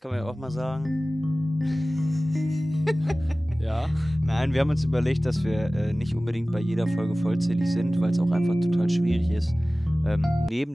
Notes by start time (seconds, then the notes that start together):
0.11 G#2
0.48 D#3
0.85 C4
1.24 D#3
1.61 C4
1.99 D#3
2.35 D#4
2.74 D#3
3.11 D#2
3.49 A#2
3.86 D#3
4.23 A#2
4.61 D#3
4.99 A#2
5.36 G3
5.73 A#2
6.11 A#2
6.48 F3
6.86 C#4
7.23 F3
7.61 C#4
7.97 F3
8.35 F4
8.72 F3
9.10 D#2
9.48 A#2
9.87 D#3
10.24 A#2 F5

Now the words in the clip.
kann man ja auch mal sagen. Ja, Nein, wir haben uns überlegt, dass wir äh, nicht unbedingt bei jeder Folge vollzählig sind, weil es auch einfach total schwierig ist, ähm, neben